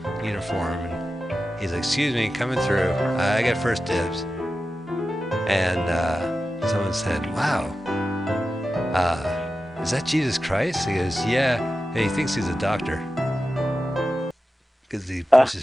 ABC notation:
X:1
M:3/4
L:1/16
Q:1/4=141
K:Am
V:1 name="Grand piano"
[Ac]3 e [cf]4 [ce]3 c | [Bd]8- [Bd]2 z2 | [Gc]2 e d [ce]4 [cf]4 | [EA]4 [E^G]4 F G A B |
[Ac]4 [cf]4 [ce]4 | [Bd]8- [Bd]2 z2 | [K:Em] [GB]4 [ce]3 d [B^d]4 | [B^d]4 [Be]4 z4 |
g4 f4 e4 | B8- B2 z2 | e4 d4 c4 |]
V:2 name="Grand piano"
A,,,4 [E,CA]4 [E,CA]4 | A,,,4 [D,B,G]4 [D,B,G]4 | C,,4 [C,CG]4 [F,,C,A,A]4 | E,,4 [E,B,]4 [E,B,E]4 |
A,,4 [E,CE]4 [E,CE]4 | A,,4 [G,B,D]4 [G,B,D]4 | [K:Em] [G,,B,E]4 [A,,A,CE]4 [B,,,F,CA]4 | E,,4 [E,B,G]4 [E,B,G]4 |
[E,,,E,,]4 [E,B,G]4 [E,B,G]4 | [G,,,G,,]4 [E,B,G]4 [E,B,G]4 | [C,,,C,,]4 [E,CA]4 [E,CA]4 |]